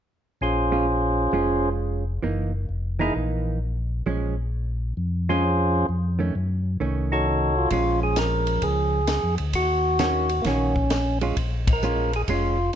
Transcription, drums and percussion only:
7.70 kick soft
7.70 ride medium
8.16 snare medium
8.16 hi-hat pedal medium
8.16 ride medium
8.47 ride soft
8.62 kick soft
8.62 ride soft
9.07 snare medium
9.07 hi-hat pedal medium
9.07 ride medium
9.38 ride soft
9.53 kick soft
9.53 ride medium
9.99 snare medium
9.99 hi-hat pedal soft
9.99 ride soft
10.29 ride soft
10.44 kick soft
10.44 snare soft
10.44 ride soft
10.76 kick soft
10.90 snare medium
10.90 hi-hat pedal medium
10.90 ride medium
11.21 ride soft
11.37 kick soft
11.37 ride medium
11.67 kick medium
11.67 ride medium
11.82 hi-hat pedal soft
12.13 ride soft
12.28 kick soft
12.28 ride soft

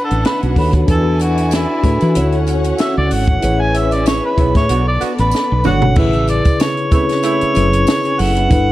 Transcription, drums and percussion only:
0.11 closed hi-hat soft
0.25 snare loud
0.25 closed hi-hat medium
0.43 closed hi-hat soft
0.56 kick medium
0.56 open hi-hat medium
0.73 kick loud
0.73 closed hi-hat soft
0.88 kick loud
0.88 closed hi-hat loud
0.88 tambourine soft
1.19 closed hi-hat medium
1.19 tambourine soft
1.38 closed hi-hat medium
1.51 snare loud
1.51 closed hi-hat medium
1.51 tambourine medium
1.84 kick medium
1.84 closed hi-hat medium
1.84 tambourine soft
2.01 closed hi-hat soft
2.01 tambourine soft
2.15 closed hi-hat loud
2.15 tambourine soft
2.32 closed hi-hat soft
2.47 closed hi-hat medium
2.47 tambourine soft
2.64 closed hi-hat soft
2.64 tambourine soft
2.78 snare loud
2.78 closed hi-hat medium
2.78 tambourine medium
3.11 open hi-hat medium
3.11 tambourine soft
3.27 kick medium
3.27 closed hi-hat medium
3.42 closed hi-hat loud
3.42 tambourine soft
3.74 closed hi-hat medium
3.74 tambourine medium
3.91 closed hi-hat medium
3.91 tambourine soft
4.06 snare loud
4.06 closed hi-hat medium
4.06 tambourine medium
4.38 kick medium
4.38 closed hi-hat medium
4.38 tambourine soft
4.55 kick medium
4.55 snare soft
4.55 closed hi-hat soft
4.55 tambourine soft
4.69 closed hi-hat loud
4.69 tambourine soft
5.01 closed hi-hat medium
5.01 tambourine soft
5.18 closed hi-hat soft
5.18 tambourine soft
5.31 snare medium
5.31 tambourine medium
5.64 mid tom medium
5.64 tambourine soft
5.82 floor tom medium
5.96 kick loud
5.96 crash loud
5.96 tambourine medium
6.13 closed hi-hat soft
6.27 closed hi-hat medium
6.27 tambourine soft
6.45 kick medium
6.45 closed hi-hat medium
6.45 tambourine soft
6.60 snare loud
6.60 closed hi-hat medium
6.60 tambourine medium
6.77 closed hi-hat soft
6.91 kick medium
6.91 closed hi-hat medium
6.91 tambourine medium
7.09 snare soft
7.09 closed hi-hat soft
7.09 tambourine soft
7.23 closed hi-hat loud
7.23 tambourine medium
7.41 closed hi-hat soft
7.55 closed hi-hat medium
7.55 tambourine medium
7.73 closed hi-hat soft
7.73 tambourine soft
7.87 snare loud
7.87 closed hi-hat medium
7.87 tambourine medium
8.03 closed hi-hat soft
8.03 tambourine soft
8.19 open hi-hat medium
8.19 tambourine medium
8.36 closed hi-hat medium
8.51 kick loud
8.51 closed hi-hat loud
8.51 tambourine medium

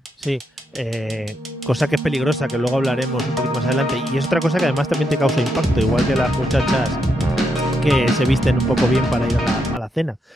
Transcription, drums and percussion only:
0.06 closed hi-hat medium
0.23 closed hi-hat medium
0.40 closed hi-hat medium
0.58 closed hi-hat medium
0.75 closed hi-hat medium
0.93 closed hi-hat medium
1.10 closed hi-hat medium
1.28 closed hi-hat medium
1.45 closed hi-hat medium
1.62 closed hi-hat medium
1.80 closed hi-hat medium
1.97 closed hi-hat medium
2.15 closed hi-hat medium
2.32 closed hi-hat medium
2.50 closed hi-hat medium
2.67 closed hi-hat medium
2.85 closed hi-hat medium
3.02 closed hi-hat medium
3.02 open hi-hat medium
3.20 snare loud
3.20 closed hi-hat medium
3.28 snare soft
3.37 closed hi-hat medium
3.46 closed hi-hat soft
3.54 closed hi-hat medium
3.63 snare soft
3.72 snare medium
3.72 closed hi-hat medium
3.89 snare loud
3.89 closed hi-hat medium
3.98 closed hi-hat soft
4.07 closed hi-hat medium
4.24 closed hi-hat medium
4.42 closed hi-hat medium
4.50 closed hi-hat soft
4.59 snare loud
4.59 closed hi-hat medium
4.76 closed hi-hat medium
4.94 snare loud
4.94 closed hi-hat medium
5.03 snare soft
5.11 closed hi-hat medium
5.20 closed hi-hat soft
5.29 snare loud
5.29 closed hi-hat medium
5.38 snare loud
5.38 closed hi-hat medium
5.46 snare loud
5.46 closed hi-hat medium
5.55 snare loud
5.55 closed hi-hat medium
5.64 kick loud
5.64 closed hi-hat medium
5.81 closed hi-hat loud
5.81 open hi-hat medium
5.99 snare loud
5.99 closed hi-hat medium
6.07 snare soft
6.16 closed hi-hat loud
6.16 closed hi-hat medium
6.25 kick medium
6.25 snare soft
6.25 closed hi-hat soft
6.33 closed hi-hat medium
6.42 cross-stick soft
6.42 snare soft
6.51 kick loud
6.51 snare medium
6.51 closed hi-hat medium
6.68 snare loud
6.68 closed hi-hat medium
6.77 closed hi-hat soft
6.86 closed hi-hat loud
6.86 closed hi-hat medium
7.03 kick loud
7.03 closed hi-hat medium
7.21 kick loud
7.21 closed hi-hat medium
7.29 closed hi-hat soft
7.38 snare loud
7.38 closed hi-hat medium
7.55 cross-stick medium
7.55 closed hi-hat medium
7.55 open hi-hat medium
7.64 snare soft
7.73 cross-stick medium
7.73 closed hi-hat medium
7.90 kick medium
7.90 closed hi-hat medium
8.08 snare loud
8.08 closed hi-hat medium
8.17 cross-stick soft
8.25 kick loud
8.25 cross-stick soft
8.25 closed hi-hat medium
8.25 closed hi-hat loud
8.34 snare medium
8.43 kick loud
8.43 closed hi-hat medium
8.60 closed hi-hat medium
8.60 open hi-hat medium
8.78 snare loud
8.78 closed hi-hat medium
8.86 snare soft
8.95 closed hi-hat medium
9.04 kick medium
9.04 snare soft
9.04 closed hi-hat soft
9.12 closed hi-hat medium
9.21 cross-stick soft
9.21 snare soft
9.30 kick loud
9.30 snare medium
9.30 closed hi-hat medium
9.47 snare loud
9.47 closed hi-hat medium
9.56 closed hi-hat soft
9.65 closed hi-hat medium

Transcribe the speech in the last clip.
Sí, eh, cosa que es peligrosa, que luego hablaremos un poquito más adelante. Y es otra cosa que además también te causa impacto, igual que las muchachas que se visten un poco bien para ir a la, a la cena.